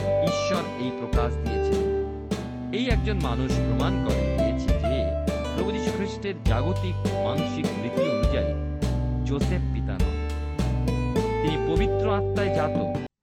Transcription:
Already playing: G1 G2 D3 G3 B3 G4 B4
0.27 D5
0.54 D3 G3 B3 G4 B4, snare, ride
0.83 B3 G4
1.13 D2 D3 A4, kick, ride
1.46 G4
1.72 A2, snare, ride
2.31 B2, snare, ride
2.90 C2 C3, kick, ride
3.20 A4, ride
3.49 B1 E3 G3 C4 E4, snare, ride
3.80 B4
4.08 C2 E3 G3 C4 E4 C5, snare, ride
4.38 C4 E4 E5
4.68 D2 D3 D5, kick, ride
4.84 E5
5.27 B2 D5, snare, ride
5.44 B4
5.58 A4
5.87 A2, snare, ride
6.45 G1 G2 B4, kick, ride
6.76 ride
7.05 D3 G3 B3 G4, snare, ride
7.36 B3 G4 D5
7.64 D3 G3 B3 G4 B4, snare, ride
7.93 B3 G4
7.97 D5
8.23 D2 D3, kick, ride
8.82 B1 B2, snare, ride
9.41 C2 C3, snare, ride
9.99 D2 D3 A4, kick, ride
10.29 ride
10.59 B1 B2, snare, ride
10.88 B4
11.16 A1 A2 A4, snare, ride
11.47 G4
11.76 G1 G2, kick, ride
12.35 D3 G3 B3 G4, snare
12.55 snare
12.75 high tom
12.95 D3 G3 B3 G4, mid tom

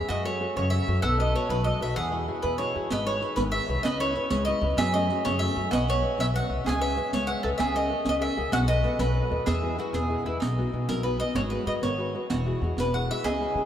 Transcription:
0.08 F#2 F#3 F#4 D#5
0.24 F#4 A4 C#5
0.41 F#4 A4 C#5
0.56 F#2 C#3 C#5
0.70 F#4 A4 C#5 E5
0.88 F#2 F#4 A4 C#5
1.02 B1 B3 A4 F#5
1.18 F#4 B4 D#5
1.34 F#4 B4 C#5 D#5
1.49 B1 F#3 B4
1.64 F#4 B4 D#5
1.80 B1 F#4 B4 D#5 E5
1.96 E2 E3 G#4 F#5
2.12 E4 F#4 G#4
2.28 E4 F#4 G#4
2.43 E2 B2 B4
2.58 E4 F#4 G#4 C#5
2.75 E2 E4 F#4 G#4
2.90 G#1 G#3 B4 D#5, riq
3.06 D#4 G#4 B4 C#5
3.21 D#4 G#4 B4, riq
3.36 G#1 D#3 B4, riq
3.52 D#3 G#4 B4 E5
3.69 C2 D#4 G#4 B4
3.83 C#2 C#3 B4 D#5, riq
4.00 C#4 E4 B4 C#5
4.15 C#4 E4 B4, riq
4.30 C#2 G#3 C#5, riq
4.45 C#4 E4 B4 D#5
4.61 C#2 C#4 E4 B4
4.77 F#2 F#3 G#4 E5, riq
4.94 A3 C#4 F#4 D#5
5.10 A3 C#4 F#4, riq
5.25 F#2 C#3 C#5, riq
5.38 A3 C#4 F#4 E5
5.54 F#2 C#4 F#4 A4
5.71 B1 B3 F#4 D#5, riq
5.88 B4 C#5 D#5, riq
6.02 B4 C#5 D#5
6.18 B1 F#3 E5, riq
6.33 B4 C#5 D#5 F#5
6.48 C2 B4 C#5 D#5
6.64 C#2 C#4 G#4, riq
6.69 G#5
6.80 B4 C#5 E5
6.96 B4 C#5 E5, riq
7.13 C#2 G#3 C#5, riq
7.27 B4 C#5 E5 F#5
7.43 C#2 A4 B4 C#5 E5
7.58 C#2 C#4 G#4 E5, riq
7.74 G#4 A#4 D#5 F#5
7.89 G#4 A#4 F#5
8.05 C#2 C#4, riq
8.09 D#5
8.20 G#4 A#4 E5 F#5
8.37 C#2 G#4 A#4 F#5
8.52 B1 B3 F#4 F#5, riq
8.68 A4 B4 D#5
8.83 A4 B4 D#5, riq
8.99 B1 F#3 B4, riq
9.14 A4 B4 D#5
9.31 D#2 A4 B4 D#5
9.46 E2 E3 G#4 E5, riq
9.62 E4 G#4 B4
9.78 E4 F#4 G#4 B4, riq
9.93 E2 B2 G#4, riq
10.10 E4 G#4 B4
10.26 E2 E4 G#4 B4
10.40 B1 B2 D#4, riq
10.58 B3 D#4 F#4
10.73 B2 B3 D#4 F#4
10.88 B1 F#3 A#4, riq
11.03 B3 D#4 F#4 B4
11.20 B3 D#4 F#4 D#5
11.35 G#1 G#3 F#4 C#5, riq
11.50 F#4 G#4 B4
11.66 G#2 F#4 G#4 B4 D#5
11.82 G#1 D#3 C#5, riq
11.98 F#4 G#4 B4
12.14 F#4 G#4 B4
12.30 E1 E3 F#4, riq
12.46 E4 F#4 G#4
12.61 E2 E4 F#4 G#4
12.77 E1 B2 B4, riq
12.94 E4 F#4 G#4 F#5
13.11 E4 F#4 G#4 E5
13.24 C#2 C#3 G#4 D#5, riq
13.41 C#4 E4 G#4
13.55 C#3 C#4 E4 G#4

